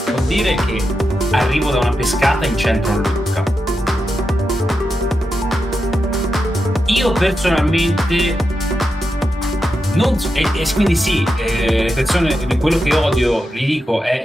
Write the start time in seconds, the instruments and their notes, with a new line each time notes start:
Already playing: ambient pad G3 A#3
0.08 synth arpeggio sound D5, snare, closed hi-hat, cabasa
0.18 ambient pad G3 D4, synth arpeggio sound G4, kick, closed hi-hat, crash, impact, cabasa
0.28 analog synth bass G1, synth arpeggio sound A4, closed hi-hat, cabasa
0.38 analog synth bass G1, synth arpeggio sound F4, open hi-hat, high bongo, cabasa
0.48 analog synth bass G1, synth arpeggio sound A5, closed hi-hat, cabasa
0.59 synth arpeggio sound G4, kick, clap, closed hi-hat, high bongo, cabasa
0.69 analog synth bass G1, synth arpeggio sound G4, closed hi-hat, cabasa
0.79 analog synth bass G1, synth arpeggio sound A#4, open hi-hat, cabasa
0.90 analog synth bass G1, synth arpeggio sound G4, closed hi-hat, high bongo, cabasa
0.99 synth arpeggio sound G4, kick, closed hi-hat, cabasa
1.10 analog synth bass G2, synth arpeggio sound D5, closed hi-hat, high bongo, cabasa
1.21 analog synth bass G1, synth arpeggio sound F4, open hi-hat, cabasa
1.31 analog synth bass G2, synth arpeggio sound A4, closed hi-hat, cabasa
1.41 synth arpeggio sound G4, kick, clap, closed hi-hat, high bongo, cabasa
1.51 analog synth bass G1, synth arpeggio sound G4, closed hi-hat, cabasa
1.62 analog synth bass G1, synth arpeggio sound G4, open hi-hat, high bongo, cabasa
1.72 analog synth bass G1, synth arpeggio sound G4, closed hi-hat, cabasa
1.82 synth arpeggio sound G4, kick, closed hi-hat, cabasa
1.92 analog synth bass G1, synth arpeggio sound A4, closed hi-hat, high bongo, cabasa
2.03 analog synth bass G1, synth arpeggio sound F4, open hi-hat, cabasa
2.13 analog synth bass G1, synth arpeggio sound A5, closed hi-hat, high bongo, cabasa
2.23 synth arpeggio sound G4, kick, clap, closed hi-hat, cabasa
2.34 analog synth bass G1, synth arpeggio sound G4, closed hi-hat, cabasa
2.44 analog synth bass G1, synth arpeggio sound A#4, open hi-hat, high bongo, cabasa
2.54 analog synth bass G1, synth arpeggio sound G4, closed hi-hat, cabasa
2.64 synth arpeggio sound G4, kick, closed hi-hat, high bongo, cabasa
2.74 analog synth bass G1, synth arpeggio sound D5, closed hi-hat, cabasa
2.85 analog synth bass G1, synth arpeggio sound F4, clap, open hi-hat, cabasa
2.95 analog synth bass G1, synth arpeggio sound A4, closed hi-hat, high bongo, cabasa
3.05 synth arpeggio sound G4, kick, clap, closed hi-hat, cabasa
3.15 analog synth bass A1, synth arpeggio sound G4, closed hi-hat, high bongo, cabasa
3.26 analog synth bass G2, synth arpeggio sound G4, open hi-hat, cabasa
3.36 analog synth bass G2, synth arpeggio sound G4, closed hi-hat, cabasa
3.47 ambient pad A#3, synth arpeggio sound G4, kick, closed hi-hat, high bongo, cabasa
3.57 analog synth bass G1, synth arpeggio sound A4, closed hi-hat, cabasa
3.67 analog synth bass G1, synth arpeggio sound F4, open hi-hat, high bongo, cabasa
3.77 analog synth bass G1, synth arpeggio sound A5, closed hi-hat, cabasa
3.87 synth arpeggio sound G4, kick, clap, closed hi-hat, cabasa
3.98 analog synth bass G1, synth arpeggio sound G4, closed hi-hat, high bongo, cabasa
4.08 analog synth bass G1, synth arpeggio sound A#4, open hi-hat, cabasa
4.19 analog synth bass G1, synth arpeggio sound G4, closed hi-hat, high bongo, cabasa
4.29 synth arpeggio sound G4, kick, closed hi-hat, cabasa
4.39 analog synth bass G2, synth arpeggio sound D5, closed hi-hat, cabasa
4.49 analog synth bass G1, synth arpeggio sound F4, open hi-hat, high bongo, cabasa
4.60 analog synth bass G2, synth arpeggio sound A4, cabasa
4.70 synth arpeggio sound G4, kick, clap, closed hi-hat, high bongo, cabasa
4.80 analog synth bass G1, synth arpeggio sound G4, closed hi-hat, cabasa
4.91 analog synth bass G1, synth arpeggio sound G4, open hi-hat, cabasa
5.01 analog synth bass G1, synth arpeggio sound G4, closed hi-hat, high bongo, cabasa
5.11 synth arpeggio sound G4, kick, closed hi-hat, cabasa
5.21 analog synth bass G1, synth arpeggio sound A4, closed hi-hat, high bongo, cabasa
5.32 analog synth bass G1, synth arpeggio sound F4, open hi-hat, cabasa
5.41 analog synth bass G1, synth arpeggio sound A5, closed hi-hat, cabasa
5.52 synth arpeggio sound G4, kick, clap, closed hi-hat, high bongo, cabasa
5.62 analog synth bass G1, synth arpeggio sound G4, closed hi-hat, cabasa
5.73 analog synth bass G1, synth arpeggio sound A#4, open hi-hat, high bongo, cabasa
5.83 analog synth bass G1, synth arpeggio sound G4, closed hi-hat, cabasa
5.93 synth arpeggio sound G4, kick, closed hi-hat, cabasa
6.03 analog synth bass G1, synth arpeggio sound D5, closed hi-hat, high bongo, cabasa
6.13 analog synth bass G1, synth arpeggio sound G4, clap, open hi-hat, cabasa
6.24 analog synth bass G1, synth arpeggio sound G4, closed hi-hat, high bongo, cabasa
6.34 synth arpeggio sound A4, kick, clap, closed hi-hat, cabasa
6.45 analog synth bass A1, synth arpeggio sound A4, closed hi-hat, cabasa
6.55 analog synth bass G2, synth arpeggio sound G5, open hi-hat, high bongo, cabasa
6.65 analog synth bass G2, synth arpeggio sound A4, closed hi-hat, cabasa
6.75 ambient pad D4, kick, closed hi-hat, cabasa
6.85 analog synth bass G1, closed hi-hat, cabasa
6.96 analog synth bass G1, open hi-hat, high bongo, cabasa
7.06 analog synth bass G1, closed hi-hat, cabasa
7.17 kick, clap, closed hi-hat, high bongo, cabasa
7.26 analog synth bass G1, closed hi-hat, cabasa
7.37 analog synth bass G1, open hi-hat, cabasa
7.47 analog synth bass G1, closed hi-hat, high bongo, cabasa
7.58 kick, closed hi-hat, cabasa
7.67 analog synth bass G2, closed hi-hat, high bongo, cabasa
7.78 analog synth bass G1, open hi-hat, cabasa
7.88 analog synth bass G2, closed hi-hat, cabasa
7.99 kick, clap, closed hi-hat, high bongo, cabasa
8.09 analog synth bass G1, closed hi-hat, cabasa
8.19 analog synth bass G1, open hi-hat, high bongo, cabasa
8.30 analog synth bass G1, closed hi-hat, cabasa
8.40 kick, closed hi-hat, cabasa
8.49 analog synth bass G1, closed hi-hat, high bongo, cabasa
8.60 analog synth bass G1, open hi-hat, cabasa
8.71 analog synth bass G1, high bongo, cabasa
8.81 kick, clap, closed hi-hat, cabasa
8.91 analog synth bass G1, closed hi-hat, cabasa
9.01 analog synth bass G1, open hi-hat, high bongo, cabasa
9.12 analog synth bass G1, closed hi-hat, cabasa
9.22 kick, closed hi-hat, high bongo, cabasa
9.32 analog synth bass G1, closed hi-hat, cabasa
9.42 analog synth bass G1, clap, open hi-hat, cabasa
9.53 analog synth bass G1, closed hi-hat, high bongo, cabasa
9.63 kick, clap, closed hi-hat, cabasa
9.73 analog synth bass A1, closed hi-hat, high bongo, cabasa
9.84 analog synth bass G2, open hi-hat, cabasa
9.93 analog synth bass G2, closed hi-hat, cabasa
10.04 ambient pad A3, kick, closed hi-hat, high bongo, cabasa
10.14 analog synth bass G1, closed hi-hat, cabasa
10.25 analog synth bass G1, open hi-hat, high bongo, cabasa
10.35 analog synth bass G1, closed hi-hat, cabasa
10.45 kick, clap, closed hi-hat, cabasa
10.55 analog synth bass G1, closed hi-hat, high bongo, cabasa
10.65 analog synth bass G1, open hi-hat, cabasa
10.76 analog synth bass G1, high bongo, cabasa
10.86 kick, closed hi-hat, cabasa
10.97 analog synth bass G2, closed hi-hat, cabasa
11.07 analog synth bass G1, open hi-hat, high bongo, cabasa
11.17 analog synth bass G2, closed hi-hat, cabasa
11.28 kick, clap, closed hi-hat, high bongo, cabasa
11.38 analog synth bass G1, closed hi-hat, cabasa
11.48 analog synth bass G1, open hi-hat, cabasa
11.58 analog synth bass G1, closed hi-hat, high bongo, cabasa
11.68 kick, closed hi-hat, cabasa
11.79 analog synth bass G1, closed hi-hat, high bongo, cabasa
11.89 analog synth bass G1, open hi-hat, cabasa
11.99 analog synth bass G1, closed hi-hat, cabasa
12.10 kick, clap, closed hi-hat, high bongo, cabasa
12.20 analog synth bass G1, closed hi-hat, cabasa
12.30 analog synth bass G1, open hi-hat, high bongo, cabasa
12.40 analog synth bass G1, closed hi-hat, cabasa
12.51 kick, closed hi-hat, cabasa
12.61 analog synth bass G1, closed hi-hat, high bongo, cabasa
12.71 analog synth bass G1, clap, open hi-hat, cabasa
12.82 analog synth bass G1, high bongo, cabasa
12.92 kick, clap, closed hi-hat, cabasa
13.02 analog synth bass G2, closed hi-hat, cabasa
13.12 analog synth bass G1, synth arpeggio sound G4, kick, crash, cabasa
13.23 cabasa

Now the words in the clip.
col dire che arrivo da una pescata in centro a Lucca. Io personalmente non e, e, quindi sì, eh, persone, quello che odio, ridico, è,